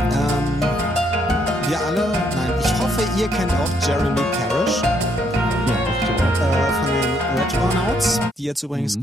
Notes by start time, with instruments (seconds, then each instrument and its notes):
Already playing: upright bass A#1, grand piano F3 F4 F5, cuban tres C5
0.11 high conga, maracas
0.28 grand piano F3 F4 F5, high conga, low agogo, maracas
0.45 high conga, maracas
0.62 grand piano G#3 G#4 A#4, cuban tres D#5, high conga, low agogo, claves, maracas
0.78 upright bass F2, grand piano F3 F4 F5, high conga, low agogo, maracas
0.96 cuban tres F5, high conga, maracas
1.12 grand piano G#3 G#4 A#4, high conga, low agogo, claves, maracas
1.29 upright bass D#2, cuban tres F#5, high conga, low agogo, maracas
1.46 grand piano F3 F4 F5, cuban tres D#5, high conga, maracas
1.63 high conga, low agogo, claves, maracas
1.80 grand piano A#3 A#4 D#5, high conga, low agogo, maracas
1.97 cuban tres D#5, high conga, maracas
2.14 upright bass D#2, grand piano F3 F4 F5, low conga, low agogo, claves, maracas
2.31 cuban tres F5, high conga, low conga, maracas
2.48 upright bass C2, grand piano A#3 A#4 D#5, high conga, low agogo, maracas
2.64 upright bass A#1, grand piano F3 F4 F5, cuban tres F#5, high conga, low timbale, low agogo, claves, maracas
2.81 cuban tres D#5, high conga, maracas
2.98 grand piano F3 F4 F5, high conga, low agogo, maracas
3.16 high conga, maracas
3.32 grand piano G#3 G#4 A#4, high conga, low agogo, claves, maracas
3.48 upright bass F2, grand piano F3 F4 F5, high conga, low agogo, maracas
3.66 high conga, maracas
3.82 grand piano G#3 G#4 A#4, high conga, low agogo, claves, maracas
3.99 upright bass D#2, high conga, low agogo, maracas
4.16 grand piano F3 F4 F5, cuban tres C#5, maracas
4.33 cuban tres A#4, high conga, low agogo, claves, maracas
4.50 grand piano A#3 A#4 D#5, cuban tres C#5, high conga, low agogo, maracas
4.67 cuban tres D#5, high conga, high timbale, maracas
4.83 upright bass A#1, grand piano F3 F4 F5, cuban tres F5, low conga, low agogo, claves, maracas
5.01 high conga, low conga, low timbale, maracas
5.17 upright bass G#1, grand piano A#3 A#4 D#5, high conga, low agogo, maracas
5.34 upright bass A#1, grand piano F3 F4 F5, horn section A#3 A#4, high conga, low timbale, low agogo, claves, maracas
5.51 high conga, low timbale, maracas
5.67 grand piano F3 F4 F5, horn section C#4 C#5, high conga, low agogo, maracas
5.85 horn section C4 C5, high conga, maracas
6.02 grand piano F3 F4 F5, high conga, low agogo, claves, maracas
6.18 upright bass F2, grand piano G#3 G#4 A#4, horn section A#3 A#4, high conga, low agogo, maracas
6.35 high conga, maracas
6.52 grand piano G#3 G#4 A#4, horn section A#3 A#4, high conga, low agogo, claves, maracas
6.69 upright bass D#2, high conga, low agogo, maracas
6.85 horn section G#3 G#4, grand piano A#3 A#4 D#5, high conga, maracas
7.02 high conga, low agogo, claves, maracas
7.19 grand piano F3 F4 F5, high conga, low agogo, maracas
7.36 horn section F#3 F#4, high conga, maracas
7.53 upright bass A#1, horn section F3 F4, grand piano A#3 A#4 D#5, low conga, low agogo, claves, maracas
7.71 grand piano F3 F4 F5, high conga, maracas
7.87 upright bass G#1, grand piano A#3 A#4 D#5, high conga, low agogo, maracas
8.03 upright bass A#1, horn section A#3 A#4, high conga, low agogo, claves, maracas
8.21 grand piano F3 F4 F5, high conga, maracas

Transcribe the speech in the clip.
Ähm, wir alle, nein, ich hoffe, ihr kennt auch Jeremy Parrish. Ja, hoffe ich doch auch. Äh, von den Retronauts, die jetzt übrigens mhm.